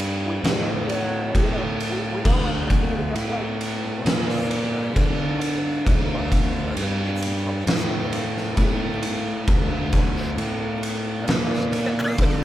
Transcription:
Already playing: G2
0.00 ride
0.43 A2, snare, ride
0.89 ride
1.35 A2, kick, ride
1.80 ride
2.25 D2, kick, crash
2.70 kick, ride
3.14 A2, ride
3.61 ride
4.05 A#2, snare, ride
4.51 ride
4.96 D3, kick, ride
5.41 ride
5.87 D2, kick, ride
6.32 kick, ride
6.76 G2, ride
7.22 ride
7.66 A2, snare, ride
8.13 ride
8.37 snare
8.57 A2, kick, ride
9.03 ride
9.48 D2, kick, ride
9.93 kick, ride
10.37 A2, ride
10.83 ride
11.28 A#2, snare, ride
11.73 ride
12.18 D3, kick, ride

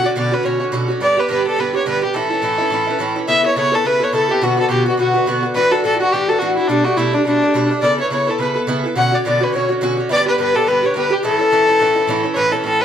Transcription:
0.04 D3 C#4 F#4 D5
0.16 B2 D3 C#4 F#4 D5
0.31 D3 C#4 F#4 B4
0.43 B2 D3 C#4 F#4 C#5
0.60 D3 C#4 F#4
0.72 B2 D3 C#4 F#4
0.88 D3 C#4 F#4
1.00 G2 D3 B3 G4 D5
1.17 D3 B3 G4 B4
1.29 G2 D3 B3 G4 B4
1.45 D3 B3 G4 A4
1.56 G2 D3 B3 B4
1.60 G4
1.73 D3 B3 G4 C#5
1.86 G2 D3 B3 G4 B4
2.02 D3 B3 G4
2.13 A2 E3 C#4 E4 A4
2.30 E3 C#4 E4
2.42 A2 E3 C#4 E4
2.58 E3 C#4 E4
2.70 A2 E3 C#4 E4
2.87 E3 C#4 E4
2.99 A2 E3 C#4 E4
3.16 E3 C#4 E4
3.27 C#3 B3 E4 A4 E5
3.43 B3 E4 A4 C#5
3.56 C#3 B3 E4 A4 C#5
3.72 B3 E4 A4
3.84 C#3 B3 E4 A4 B4
4.00 B3 E4 A4 C#5
4.13 C#3 B3 E4 A4
4.29 B3 E4 G4 A4
4.41 B2 D3 B3 F#4
4.57 D3 B3 F#4 A4
4.69 B2 D3 B3 F#4 G4
4.86 D3 B3 F#4
4.97 B2 D3 B3 F#4
5.14 D3 B3 F#4
5.26 B2 D3 B3 F#4
5.43 D3 B3 F#4
5.54 A2 E3 D4 F#4 B4
5.71 E3 D4 F#4 A4
5.83 A2 E3 D4 F#4 A4
5.95 E4 F#4
6.00 E3 D4 F#4
6.11 A2 E3 D4 G4
6.16 F#4
6.28 E3 D4 F#4 A4
6.38 A2 E3 D4 F#4
6.43 F#4
6.56 D4 E4 F#4
6.61 E3
6.67 B2 G3 A3 D4
6.84 A3 D4 F#4
6.88 G3
6.97 B2 G3 A3 D4 E4
7.13 G3 A3 D4
7.25 B2 G3 A3 D4
7.42 G3 A3 D4
7.54 B2 G3 A3 D4
7.71 G3 A3 D4
7.82 C#3 B3 E4 A4 D5
7.98 B3 E4 A4 C#5
8.10 C#3 B3 E4 A4 C#5
8.27 B3 E4 A4
8.39 C#3 B3 E4 A4 B4
8.55 B3 E4 A4
8.67 C#3 B3 E4 A4
8.84 B3 E4 A4
8.96 B2 D3 C#4 F#4 F#5
9.12 D3 C#4 F#4 D5
9.25 B2 D3 C#4 F#4 D5
9.41 D3 C#4 F#4 B4
9.52 B2 D3 C#4 F#4 C#5
9.69 D3 C#4 F#4
9.81 B2 D3 C#4 F#4
9.97 D3 C#4 F#4
10.09 G2 D3 B3 G4 D5 E5
10.13 D5
10.26 D3 B3 G4 B4
10.38 G2 D3 B3 G4 B4
10.54 D3 B3 G4 A4
10.67 G2 D3 B3 G4 B4
10.83 D3 B3 G4 C#5
10.94 G2 D3 B3 G4 B4
11.10 D3 B3 G4
11.23 A2 E3 C#4 E4 G#4 A4
11.34 A4
11.39 E3 C#4 E4
11.51 A2 E3 C#4 E4
11.67 E3 C#4 E4
11.78 A2 E3 C#4 E4
11.96 E3 C#4 E4
12.07 A2 E3 C#4 E4
12.23 E3 C#4 E4
12.34 A2 E3 C#4 B4 C#5
12.38 E4
12.52 E3 C#4 E4 A4
12.64 A2 E3 C#4 E4 A4
12.80 E4 B4

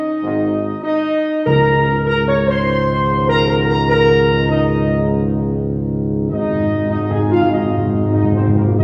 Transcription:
Already playing: D#4 D#5
0.23 G#1 G#2 D#3
0.83 D#4 D#5
1.46 C#2 G#2 C#3 D#3 A#4 A#5
2.07 A#4 A#5
2.28 C#5 C#6
2.48 C5 C6
3.29 A#4 A#5
3.49 A#4 A#5
3.69 A#4 A#5
3.90 A#4 A#5
4.49 D#4 D#5
6.30 G#1 G#2 D#3 D#4 D#5
6.38 G#2
6.45 G#2
6.53 G#2
6.60 G#2
6.66 G#2
6.74 G#2
6.81 G#2
6.88 G#2 D#4 D#5
6.96 G#2
7.03 G#2
7.11 G#2 G#4 G#5
7.17 G#2
7.26 G#2
7.31 G#2 F4 F5
7.41 G#2
7.49 G#2 D#4
7.53 G#2 D#5
7.63 G#2
7.70 G#2
7.77 G#2
7.85 G#2
7.92 G#2
8.00 G#2
8.08 G#2
8.14 G#2 D#4 D#5
8.23 G#2
8.31 G#2 C4
8.36 G#2 C5
8.47 G#2
8.55 G#2 A#3 A#4
8.64 G#2
8.71 G#2
8.79 G#2 D#4 D#5

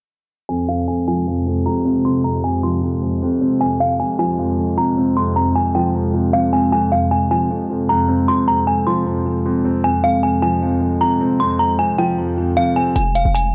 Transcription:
0.49 F2 C3 G#3 G#5
0.69 F2 F5
0.88 F2 G#5
1.07 F3 G#5
1.27 F2
1.46 F2
1.66 F2 A#5
1.85 C4
2.05 F2 C6
2.24 F2 A#5
2.44 F2 G#5
2.63 F3 C6
2.82 F2
3.02 F2
3.22 F2
3.41 C4
3.61 F2 C3 G#5
3.80 F2 F5
4.00 F2 G#5
4.19 F3 G#5
4.39 F2
4.58 F2
4.77 F2 A#5
4.97 C4
5.17 F2 C6
5.36 F2 A#5
5.55 F2 G#5
5.75 F3 G5
5.95 F2
6.14 F2
6.33 F2 F5
6.53 C4 G#5
6.72 F2 G#5
6.92 F2 F5
7.11 F2 G#5
7.31 F3 G#5
7.50 F2
7.70 F2
7.89 F2 A#5
8.08 C4
8.28 F2 C6
8.48 F2 A#5
8.67 F2 G#5
8.87 F3 C6
9.06 F2
9.26 F2
9.46 F2
9.65 C4
9.84 F2 G#3 G#5
10.04 F2 F5
10.23 F2 G#5
10.42 F3 G#5
10.62 F2
10.81 F2
11.01 F2 A#5
11.21 C4
11.40 F2 C6
11.59 F2 A#5
11.79 F2 G#5
11.98 F3 G5
12.18 F2
12.38 F2
12.57 F2 F5
12.76 C4 G#5
12.96 F1 G#5, closed hi-hat
13.15 F5, closed hi-hat
13.25 F1
13.35 G#5, closed hi-hat

